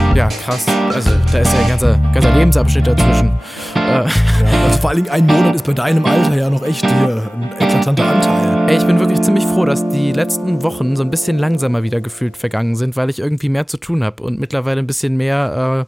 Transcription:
0.00 0.26 F1 medium
0.00 0.10 G3 medium
0.00 0.11 A#3 medium
0.00 0.11 D4 medium
0.00 0.11 G4 loud
0.11 kick medium
0.30 closed hi-hat medium
0.51 closed hi-hat medium
0.68 0.87 G3 medium
0.68 0.88 A#3 medium
0.68 0.88 D4 loud
0.68 0.88 G4 loud
0.68 closed hi-hat medium
0.90 cross-stick medium
1.06 1.79 E1 medium
1.06 kick medium
1.06 cross-stick loud
1.06 closed hi-hat medium
1.27 closed hi-hat soft
1.45 1.65 G3 medium
1.45 1.65 A#3 medium
1.45 1.65 D4 medium
1.45 1.65 G4 medium
1.45 open hi-hat medium
1.66 closed hi-hat soft
1.84 2.19 D2 loud
2.22 2.57 C2 medium
2.22 2.42 F3 medium
2.22 2.42 A3 medium
2.22 2.42 D4 medium
2.22 2.43 F4 medium
2.62 2.96 D2 medium
2.98 3.34 A#1 medium
2.98 3.18 F3 medium
2.98 3.19 A3 medium
2.98 3.19 D4 medium
2.98 3.19 F4 medium
3.76 3.96 F3 medium
3.76 3.96 A3 medium
3.76 3.96 D4 medium
3.76 3.96 F4 loud
4.15 4.88 A1 medium
4.52 4.72 F3 medium
4.52 4.73 A3 medium
4.52 4.73 D4 medium
4.52 4.73 F4 medium
5.29 5.49 G3 medium
5.29 5.49 A#3 medium
5.29 5.50 D4 medium
5.29 5.50 G4 medium
6.06 6.26 G3 medium
6.06 6.27 A#3 medium
6.06 6.27 D4 medium
6.06 6.27 G4 medium
6.83 7.03 G3 medium
6.83 7.04 A#3 medium
6.83 7.04 D4 medium
6.83 7.04 G4 medium
7.61 7.81 G3 medium
7.61 7.81 A#3 medium
7.61 7.81 D4 medium
7.61 7.82 G4 medium
7.97 11.74 F3 medium
7.97 11.75 A3 medium
7.97 11.77 D4 medium
8.02 11.78 F4 medium

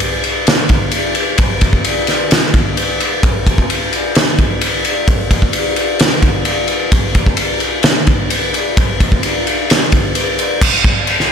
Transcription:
0.00 ride medium
0.24 ride soft
0.47 snare loud
0.47 ride medium
0.69 kick medium
0.69 ride medium
0.92 ride medium
1.15 ride medium
1.38 kick medium
1.38 ride medium
1.61 kick medium
1.61 ride medium
1.73 kick medium
1.84 ride medium
2.07 snare soft
2.07 ride medium
2.31 snare loud
2.31 ride medium
2.54 kick medium
2.54 ride medium
2.77 ride medium
3.00 ride medium
3.23 kick loud
3.23 ride medium
3.47 kick medium
3.47 ride medium
3.58 kick medium
3.70 ride medium
3.93 ride medium
4.15 snare loud
4.15 ride medium
4.39 kick medium
4.39 ride medium
4.61 ride medium
4.85 ride medium
5.08 kick loud
5.08 ride medium
5.31 kick medium
5.31 ride medium
5.42 kick medium
5.53 ride medium
5.76 ride medium
5.99 snare loud
5.99 ride medium
6.22 kick medium
6.22 ride medium
6.45 ride medium
6.68 ride soft
6.92 kick medium
6.92 ride medium
7.15 kick medium
7.15 ride medium
7.26 kick medium
7.37 ride medium
7.60 ride soft
7.83 snare loud
7.83 ride medium
8.07 kick medium
8.07 ride medium
8.30 ride medium
8.54 ride medium
8.77 kick loud
8.77 ride medium
9.00 kick medium
9.00 ride medium
9.12 kick medium
9.23 ride medium
9.47 ride medium
9.70 snare loud
9.70 ride medium
9.92 kick medium
9.92 ride medium
10.15 ride medium
10.39 ride medium
10.62 kick loud
10.62 crash loud
10.62 crash medium
10.84 kick medium
11.07 crash medium
11.20 snare soft

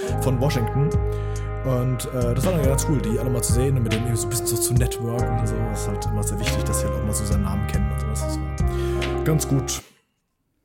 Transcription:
0.00 0.11 A#1 medium
0.00 2.57 G#3 medium
0.00 0.11 G4 loud
0.06 0.90 G#1 loud
0.06 4.72 D#3 medium
0.06 4.72 G#3 medium
0.06 2.58 A#3 medium
0.06 4.72 C4 medium
0.06 2.60 C4 medium
0.06 closed hi-hat medium
0.10 2.61 D#4 medium
0.10 1.79 G#4 loud
0.14 2.62 G5 medium
0.91 2.17 G#1 medium
0.91 kick loud
0.91 closed hi-hat medium
1.36 closed hi-hat medium
2.21 2.60 A1 loud
2.21 closed hi-hat medium
2.43 snare loud
2.59 5.12 G#3 medium
2.59 5.14 A#3 medium
2.64 3.45 G#1 loud
2.64 5.15 C4 medium
2.64 3.11 A#4 loud
2.64 kick loud
2.64 closed hi-hat medium
2.68 5.17 D#4 medium
2.68 5.18 A#4 medium
3.09 3.50 G#4 medium
3.47 5.15 G1 medium
3.47 3.65 G4 loud
3.47 kick loud
3.47 closed hi-hat medium
3.87 3.98 E4 medium
3.91 clap loud
3.91 closed hi-hat medium
3.97 4.79 F4 loud
4.76 5.66 G4 loud
4.76 kick loud
4.76 closed hi-hat medium
5.17 6.01 G#1 loud
5.17 6.02 C3 medium
5.17 6.02 D#3 medium
5.17 6.39 G#3 medium
5.17 6.02 G#3 medium
5.17 6.46 A#3 medium
5.17 6.02 C4 medium
5.17 6.42 C4 medium
5.17 closed hi-hat medium
5.21 6.47 D#4 medium
5.21 6.48 A#4 medium
5.64 6.48 G#4 medium
6.02 6.43 G#1 medium
6.02 closed hi-hat medium
6.41 8.94 G#3 medium
6.41 8.96 C4 medium
6.46 7.28 C#2 loud
6.46 9.80 G3 medium
6.46 9.80 C4 medium
6.46 8.98 C#4 medium
6.46 9.80 D#4 medium
6.46 8.99 D#4 medium
6.46 9.80 G4 medium
6.46 7.40 C5 loud
6.46 clap loud
6.46 closed hi-hat medium
6.52 6.56 E4 medium
6.59 9.04 F4 medium
7.31 7.70 D2 loud
7.31 kick loud
7.31 closed hi-hat medium
7.74 8.55 C#2 loud
7.74 kick loud
7.74 closed hi-hat medium
8.20 8.34 D#4 medium
8.58 9.80 C2 medium
8.58 9.80 F4 loud
8.58 kick loud
8.58 closed hi-hat medium
8.96 9.80 G#3 medium
8.96 9.80 C4 medium
9.02 9.80 C#4 medium
9.02 9.80 D#4 medium
9.02 clap loud
9.02 closed hi-hat medium
9.08 9.11 F#4 medium
9.14 9.80 G4 medium

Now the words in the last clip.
von Washington. Und äh, das war dann ganz cool, die alle mal zu sehen und mit denen eben so ein bisschen so zu networken und so. Das ist halt immer sehr wichtig, dass sie halt auch mal so seinen Namen kennen und sowas. Das war ganz gut.